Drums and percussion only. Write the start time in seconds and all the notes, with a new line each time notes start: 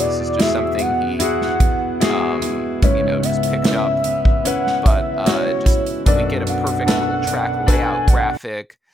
0.40 snare, closed hi-hat
0.79 closed hi-hat
1.20 closed hi-hat
1.42 snare
1.60 kick, closed hi-hat
2.01 snare, closed hi-hat
2.42 closed hi-hat
2.82 kick, closed hi-hat
3.23 closed hi-hat
3.43 closed hi-hat
3.64 snare, closed hi-hat
4.04 closed hi-hat
4.25 kick
4.45 closed hi-hat
4.67 snare
4.86 kick, closed hi-hat
5.26 snare, closed hi-hat
5.66 kick, closed hi-hat
5.86 closed hi-hat
6.06 kick, closed hi-hat
6.47 closed hi-hat
6.67 closed hi-hat
6.88 snare, closed hi-hat
7.27 closed hi-hat
7.68 kick, closed hi-hat
8.08 kick, closed hi-hat